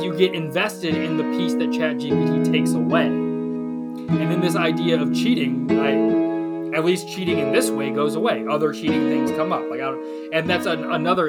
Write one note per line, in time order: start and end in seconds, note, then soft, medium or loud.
0.00 1.21 F#3 medium
0.00 0.91 D#4 soft
0.00 0.91 A#4 soft
0.00 0.91 C#5 medium
0.90 2.11 B3 medium
0.90 2.10 D#4 medium
0.90 2.10 A#4 medium
0.90 2.11 C#5 medium
2.10 2.94 E3 medium
2.10 2.91 B3 medium
2.10 2.90 D#4 medium
2.10 2.89 G#4 medium
2.90 4.09 B3 soft
2.90 4.10 D#4 medium
2.90 4.14 G#4 medium
4.08 7.58 E3 medium
4.08 5.68 B3 medium
4.12 5.69 D#4 medium
4.12 5.70 G#4 medium
5.69 6.09 A3 medium
5.69 6.09 E4 medium
5.69 6.08 G#4 medium
5.69 6.07 C#5 medium
6.08 7.28 E4 soft
6.08 7.29 G#4 soft
6.08 7.32 C#5 medium
7.27 8.86 A3 medium
7.27 8.87 E4 medium
7.31 8.88 G#4 medium
7.31 8.88 C#5 medium
8.87 9.27 B3 medium
8.87 9.28 D#4 medium
8.87 9.27 A#4 medium
8.87 9.26 C#5 medium
9.27 10.47 D#4 soft
9.27 10.48 A#4 medium
9.27 10.48 C#5 medium
10.45 11.15 B3 medium
10.45 11.15 D#4 medium
10.50 11.15 A#4 medium
10.50 11.15 C#5 medium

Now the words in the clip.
you get invested in the piece that ChatGPT takes away. And then this idea of cheating, I at least cheating in this way goes away. Other cheating things come up, like I don't, and that's an, another